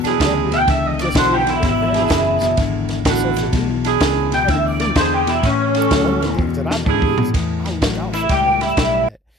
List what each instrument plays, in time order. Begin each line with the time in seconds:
Already playing: clean electric guitar E2 B2
0.03 saxophone section D4 E4 G#4, muted fingered electric bass stroke, snare, ride
0.19 fingered electric bass D2, clean electric guitar E2 C#3, kick, snare, ride
0.51 clean electric guitar E2 B2 G5, snare, ride
0.67 fingered electric bass C#2, clean electric guitar E2 D3 E5, kick, snare, ride
0.86 clean electric guitar D#5
0.99 clean electric guitar D5, snare, ride
1.14 fingered electric bass B1, clean electric guitar E2 D3 C5, saxophone section D4 E4 F#4, kick, snare, ride
1.34 clean electric guitar G4
1.45 clean electric guitar E2 B2 E4, snare, ride
1.62 fingered electric bass G#1, clean electric guitar E2 B2 E4, kick, snare, ride
1.94 saxophone section D4 E4 G#4, snare, ride
2.09 fingered electric bass F#1, clean electric guitar E2 C#3, kick, snare, ride
2.41 clean electric guitar E2 B2, snare, ride
2.57 fingered electric bass G#1, clean electric guitar E2 D3, kick, snare, ride
2.89 snare, ride
3.05 fingered electric bass A1, clean electric guitar E2 D3, saxophone section D4 E4 F#4, kick, snare, ride
3.36 clean electric guitar E2 B2, snare, ride
3.53 fingered electric bass B1, clean electric guitar E2 B2, kick, snare, ride
3.84 saxophone section D4 E4 G#4, snare, ride
4.00 fingered electric bass C#2, clean electric guitar E2 C#3, kick, snare, ride
4.31 clean electric guitar E2 B2 G5, snare, ride
4.47 fingered electric bass D2, clean electric guitar E2 D3 E5, kick, snare, ride
4.66 clean electric guitar D5
4.80 clean electric guitar D5, snare, ride
4.95 clean electric guitar E2 D3 C5, fingered electric bass E2, saxophone section D4 E4 G#4, kick, snare, ride
5.14 clean electric guitar G4
5.26 clean electric guitar E2 B2 E4, snare, ride
5.42 clean electric guitar A2 E3 C#4, fingered electric bass A2, kick, snare, ride
5.75 saxophone section C#4 G4 A4, snare, ride
5.90 fingered electric bass D2, clean electric guitar A2 F#3, kick, snare, ride
6.21 clean electric guitar A2 E3, snare, ride
6.38 clean electric guitar E2 B2, fingered electric bass E2, kick
6.71 snare
6.85 clean electric guitar E2 D3, fingered electric bass G#2, saxophone section D4 E4 G#4, kick
7.02 kick
7.17 clean electric guitar E2 B2, floor tom
7.33 fingered electric bass E2, clean electric guitar A2 E3, kick, snare, ride
7.66 snare, ride
7.81 fingered electric bass A1, clean electric guitar A2 F#3, kick, snare, ride
8.13 clean electric guitar A2 E3 E4, snare, ride
8.29 fingered electric bass C#2, clean electric guitar A2 G3 G4, kick, snare, ride
8.61 clean electric guitar E4, snare, ride
8.77 fingered electric bass B1, clean electric guitar A2 G3, kick, snare, ride